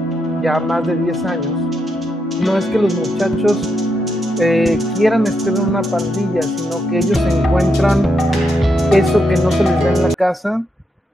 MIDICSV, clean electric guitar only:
0, 0, Header, 1, 2, 480
1, 0, Start_track
1, 0, Key_signature, 4, "minor"
1, 0, Tempo, 588235
1, 77, Time_signature, 4, 2, 24, 8
1, 8275, End_track
2, 0, Start_track
2, 0, Title_t, "Clean electric guitar"
2, 0, Program_c, 0, 27
2, 0, Note_on_c, 0, 61, 66
2, 0, Note_on_c, 0, 75, 56
2, 0, Note_on_c, 0, 76, 73
2, 1959, Note_off_c, 0, 61, 0
2, 1972, Note_off_c, 0, 75, 0
2, 1977, Note_off_c, 0, 76, 0
2, 1979, Note_on_c, 0, 57, 66
2, 1992, Note_on_c, 0, 66, 61
2, 2004, Note_on_c, 0, 71, 57
2, 2015, Note_on_c, 0, 73, 72
2, 5799, Note_off_c, 0, 57, 0
2, 5806, Note_off_c, 0, 66, 0
2, 5812, Note_off_c, 0, 71, 0
2, 5817, Note_off_c, 0, 73, 0
2, 5824, Note_on_c, 0, 49, 71
2, 5837, Note_on_c, 0, 59, 69
2, 5849, Note_on_c, 0, 64, 69
2, 5860, Note_on_c, 0, 75, 84
2, 7002, Note_off_c, 0, 49, 0
2, 7008, Note_off_c, 0, 59, 0
2, 7014, Note_off_c, 0, 64, 0
2, 7020, Note_off_c, 0, 75, 0
2, 7031, Note_on_c, 0, 49, 100
2, 7038, Note_on_c, 0, 59, 90
2, 7044, Note_on_c, 0, 64, 88
2, 7049, Note_on_c, 0, 76, 112
2, 7366, Note_off_c, 0, 49, 0
2, 7370, Note_off_c, 0, 59, 0
2, 7373, Note_off_c, 0, 64, 0
2, 7375, Note_off_c, 0, 76, 0
2, 7394, Note_on_c, 0, 49, 80
2, 7401, Note_on_c, 0, 59, 75
2, 7407, Note_on_c, 0, 64, 73
2, 7413, Note_on_c, 0, 75, 92
2, 7726, Note_off_c, 0, 49, 0
2, 7730, Note_off_c, 0, 59, 0
2, 7733, Note_off_c, 0, 64, 0
2, 7735, Note_off_c, 0, 75, 0
2, 7745, Note_on_c, 0, 49, 77
2, 7757, Note_on_c, 0, 59, 70
2, 7768, Note_on_c, 0, 64, 67
2, 7781, Note_on_c, 0, 75, 89
2, 8275, Note_off_c, 0, 49, 0
2, 8275, Note_off_c, 0, 59, 0
2, 8275, Note_off_c, 0, 64, 0
2, 8275, Note_off_c, 0, 75, 0
2, 8275, End_track
0, 0, End_of_file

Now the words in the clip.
ya más de 10 años, no es que los muchachos eh, quieran estar en una pandilla, sino que ellos encuentran eso que no se les da en la casa